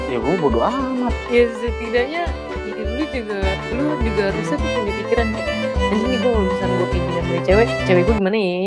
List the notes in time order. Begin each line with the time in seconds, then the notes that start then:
Already playing: G3 B3 D4 G4 C5
0.08 B4, bodhran
0.14 B3 D4 G4
0.21 A4, bodhran
0.28 B3 D4 G4
0.38 B4, bodhran
0.50 D5, bodhran
0.59 bodhran
0.66 G3 B3 D4 G4 D5, bodhran
0.79 G3 B3 D4 G4 C5, bodhran
0.96 G3 B3 D4 G4 B4, bodhran
1.08 C3 E3 G3 C4 G4 A4, bodhran
1.25 A4, bodhran
1.32 G3 C4 G4
1.37 C5, bodhran
1.46 G3 C4 G4
1.55 B4, bodhran
1.67 A4, bodhran
1.84 E3 G3 C4 G4, bodhran
1.97 E3 G3 C4 G4, bodhran
2.05 A4
2.14 E3 G3 C4 G4, bodhran
2.24 D2 A2 D3 A3 D4 B4, bodhran
2.28 F#4
2.35 C5
2.45 F#4 B4
2.49 D3 A3 D4
2.55 A4, bodhran
2.64 D3 A3 D4 F#4
2.71 C5, bodhran
2.84 D5, bodhran
2.93 bodhran
3.00 D3 A3 D4 F#4, bodhran
3.12 D3 A3 D4 F#4, bodhran
3.29 D3 A3 D4 F#4, bodhran
3.42 D2 A2 D3 A3 D4 F#4 A4, bodhran
3.59 A4, bodhran
3.66 D3 A3 D4 F#4
3.71 D3 C5, bodhran
3.79 D3 A3 D4 F#4
3.88 B4, bodhran
4.00 D3 A4, bodhran
4.10 bodhran
4.17 D3 A3 D4 F#4, bodhran
4.28 D3 E3 A3 D4 F#4 A4, bodhran
4.45 D3 A3 D4 F#4 B4
4.58 A2 E3 A3 C4 E4 C5, bodhran
4.75 B4, bodhran
4.80 A3 C4 E4
4.88 A2 A4, bodhran
4.94 A3 C4 E4
5.04 C5, bodhran
5.15 A2 E5, bodhran
5.26 bodhran
5.32 E3 A3 C4 E4 E5, bodhran
5.45 A2 E3 A3 C4 E4 D5, bodhran
5.62 E3 A3 C4 E4 C5
5.74 G2 G3 B3 D4 G4 B4, bodhran
5.92 B4, bodhran
5.98 B3 D4 G4
6.03 G2 D5, bodhran
6.13 B3 D4 G4
6.21 C5, bodhran
6.32 G2 B4, bodhran
6.42 bodhran
6.49 G3 B3 D4 G4, bodhran
6.62 B2 G3 B3 D4 G4 B4, bodhran
6.78 G3 B3 D4 G4 B4, bodhran
6.91 C3 E3 G3 C4 G4 C5, bodhran
7.07 B4, bodhran
7.14 G3 C4 G4
7.20 C3 A4, bodhran
7.28 G3 C4 G4
7.37 C5, bodhran
7.48 C3 E5, bodhran
7.66 E3 G3 C4 G4 E5, bodhran
7.78 C3 E3 G3 C4 G4 D5, bodhran
7.95 E3 G3 C4 G4 C5, bodhran
8.06 D2 A2 D3 A3 D4 F#4 A4, bodhran